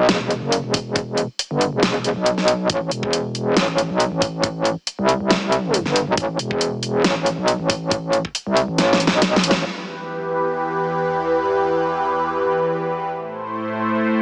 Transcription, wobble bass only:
0.09 0.40 E1 loud
0.42 0.62 F#1 loud
0.64 1.27 E1 loud
1.51 1.71 G1 loud
1.73 2.14 E1 loud
2.16 2.68 B1 loud
2.70 2.90 A1 loud
2.91 3.55 E1 loud
3.57 3.88 A1 loud
3.90 4.10 B1 loud
4.12 4.75 A1 loud
4.99 5.19 C2 loud
5.20 5.84 C2 loud
5.86 6.05 G1 loud
6.07 6.16 B1 loud
6.17 6.38 A1 loud
6.39 7.03 E1 medium
7.04 7.36 A1 loud
7.38 7.58 B1 loud
7.60 8.23 A1 loud
8.47 8.66 C2 loud
8.68 9.10 A1 loud
9.12 9.42 B1 loud
9.44 9.64 A1 medium

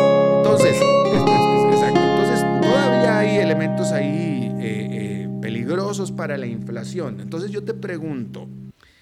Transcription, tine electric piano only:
0.00 1.14 C#3 loud
0.00 1.15 F3 medium
0.00 1.16 G#3 loud
0.00 1.17 F4 medium
0.00 1.18 G#4 loud
1.14 1.65 C#3 medium
1.14 1.66 F3 medium
1.14 1.66 G#3 medium
1.14 1.67 F4 medium
1.14 1.67 G#4 medium
1.93 2.37 C#3 medium
1.93 2.38 F3 medium
1.93 2.38 G#3 medium
1.93 2.39 F4 medium
1.93 2.39 G#4 medium
2.55 7.26 C3 medium
2.60 7.31 G3 medium
2.65 7.36 D#4 medium
2.70 7.41 G4 medium

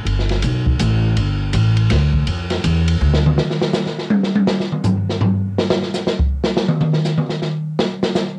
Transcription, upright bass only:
0.05 0.42 G1 medium
0.43 0.79 B1 medium
0.80 1.16 A1 medium
1.17 1.53 G1 medium
1.54 1.90 A1 loud
1.91 2.26 D2 medium
2.27 2.63 F2 medium
2.64 3.00 E2 loud
3.01 3.37 D2 loud

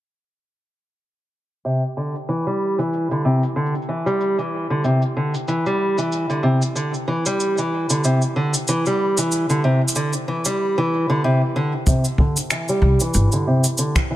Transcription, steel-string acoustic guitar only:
1.65 1.82 C3 medium
1.97 2.14 D3 medium
2.29 2.45 E3 medium
2.47 2.77 G3 medium
2.79 3.09 E3 medium
3.11 3.24 D3 medium
3.25 3.42 C3 medium
3.56 3.73 D3 medium
3.89 4.05 E3 medium
4.06 4.37 G3 medium
4.38 4.69 E3 medium
4.70 4.83 D3 medium
4.84 5.01 C3 medium
5.17 5.34 D3 medium
5.48 5.64 E3 medium
5.66 5.96 G3 medium
5.98 6.28 E3 medium
6.30 6.42 D3 medium
6.43 6.61 C3 medium
6.75 6.93 D3 medium
7.08 7.24 E3 medium
7.26 7.56 G3 medium
7.58 7.88 E3 medium
7.90 8.02 D3 medium
8.04 8.21 C3 medium
8.36 8.53 D3 medium
8.69 8.84 E3 medium
8.87 9.16 G3 medium
9.18 9.48 E3 medium
9.50 9.62 D3 medium
9.64 9.81 C3 medium
9.96 10.12 D3 medium
10.28 10.44 E3 medium
10.46 10.75 G3 medium
10.78 11.07 E3 medium
11.10 11.22 D3 medium
11.24 11.41 C3 medium
11.56 11.72 D3 medium
11.88 12.04 C3 medium
12.20 12.36 D3 medium
12.51 12.67 E3 medium
12.69 12.99 G3 medium
13.01 13.31 E3 medium
13.33 13.45 D3 medium
13.47 13.64 C3 medium
13.79 13.95 D3 medium
14.11 14.15 E3 medium

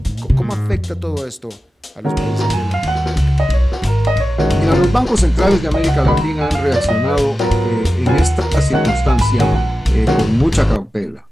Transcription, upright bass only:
0.05 0.19 G#2 medium
0.19 0.29 A#2 medium
0.30 0.41 C3 loud
0.41 0.52 A#2 medium
0.52 0.72 G#2 medium
0.72 1.14 F2 medium
2.17 2.49 G#2 medium
2.49 2.82 F#2 loud
2.83 3.15 D#2 medium
3.16 3.48 C#2 medium
3.49 3.69 B1 medium
3.70 muted upright bass stroke soft
3.82 4.15 G#1 loud
4.16 4.49 A#1 medium
4.50 4.82 F#1 loud
4.83 5.03 G#1 medium
5.05 muted upright bass stroke soft
5.17 5.50 A#1 loud
5.50 5.83 B1 medium
5.83 6.16 C#2 medium
6.17 6.50 D#2 medium
6.50 6.83 F2 loud
6.84 7.16 F#2 medium
7.17 7.50 A2 medium
7.51 7.83 G#2 medium
7.84 8.17 F2 medium
8.18 8.50 D#2 medium
8.51 8.71 C#2 medium
8.72 muted upright bass stroke soft
8.84 9.17 B1 medium
9.18 9.50 G#1 medium
9.51 9.84 A#1 medium
9.85 10.18 B1 medium
10.19 10.51 F#1 medium
10.52 10.76 G#1 loud

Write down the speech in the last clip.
cómo afecta todo esto a los países de Latinoamérica? Mira, los bancos centrales de América Latina han reaccionado eh, en esta circunstancia eh, con mucha cautela.